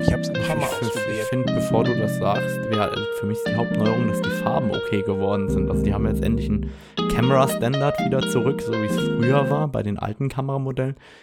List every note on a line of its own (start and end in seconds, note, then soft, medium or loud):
0.00 0.61 E3 medium
0.00 0.61 G3 medium
0.00 0.61 A#3 soft
0.00 0.61 C4 medium
0.00 0.61 E4 medium
0.00 0.35 D5 medium
0.35 0.72 C5 medium
0.72 0.95 A#4 medium
0.97 1.47 C5 medium
1.44 1.62 C3 medium
1.44 1.62 F3 medium
1.44 1.62 G#3 medium
1.44 1.62 C4 medium
1.44 1.63 D#4 medium
1.44 1.63 G4 medium
1.44 1.85 D#5 medium
1.69 1.87 C3 medium
1.69 1.88 F3 medium
1.69 1.88 G#3 medium
1.69 1.88 C4 medium
1.69 1.88 D#4 medium
1.69 1.88 G4 medium
1.86 2.32 D5 medium
1.95 2.62 C3 medium
1.95 2.62 F3 medium
1.95 2.62 G#3 medium
1.95 2.63 C4 medium
1.95 2.63 D#4 medium
1.95 2.63 G4 medium
2.35 2.73 C5 medium
2.73 2.96 G#4 medium
2.97 3.48 A#4 medium
3.46 3.64 F3 medium
3.46 3.64 G#3 medium
3.46 3.64 A#3 medium
3.46 3.64 D4 medium
3.46 3.65 G#4 medium
3.46 3.83 D5 medium
3.70 3.89 F3 medium
3.70 3.89 G#3 medium
3.70 3.89 A#3 medium
3.70 3.89 D4 medium
3.70 3.89 A#4 medium
3.86 4.23 C5 medium
3.95 4.63 F3 medium
3.95 4.63 G#3 medium
3.95 4.63 A#3 soft
3.95 4.63 D4 medium
3.95 4.64 G4 medium
4.24 4.75 C5 medium
4.74 6.46 A#4 medium
5.47 5.65 C2 medium
5.47 5.65 D#3 medium
5.47 5.66 G#3 medium
5.47 5.66 A#3 medium
5.47 5.66 C4 medium
5.47 5.66 G4 medium
5.73 5.90 C2 medium
5.73 5.90 D#3 medium
5.73 5.90 G#3 medium
5.73 5.91 A#3 medium
5.73 5.91 C4 medium
5.73 5.91 G4 medium
5.98 6.65 C2 medium
5.98 6.65 D#3 medium
5.98 6.65 G#3 medium
5.98 6.65 A#3 medium
5.98 6.66 C4 medium
5.98 6.66 G4 medium
6.98 7.65 F3 medium
6.98 7.65 G#3 medium
6.98 7.66 A#3 medium
6.98 7.66 D#4 medium
6.98 7.66 G4 medium
6.98 7.23 G#4 medium
7.23 7.50 A#4 medium
7.49 7.56 D#5 medium
7.74 8.00 D#5 medium
7.98 8.57 F3 medium
7.98 8.58 G#3 medium
7.98 8.58 A#3 medium
7.98 8.58 D#4 medium
7.98 8.58 G4 medium
7.98 8.05 F5 medium
8.23 8.76 A#4 medium
8.73 8.97 C5 medium
8.89 8.96 F3 medium
8.89 8.96 G#3 medium
8.89 8.97 A#3 medium
8.89 8.97 D#4 medium
8.89 8.97 G4 medium
8.98 9.65 D#3 medium
8.98 9.65 G#3 medium
8.98 9.65 A#3 medium
8.98 9.65 C4 medium
8.98 9.65 F4 medium
8.98 9.23 A#4 medium
9.23 9.65 C5 medium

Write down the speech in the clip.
Ich habe es ein paar Mal ich, ausprobiert. Ich finde, bevor du das sagst, wär, für mich ist die Hauptneuerung, dass die Farben okay geworden sind. Also die haben jetzt endlich einen Camera Standard wieder zurück, so wie es früher war bei den alten Kameramodellen.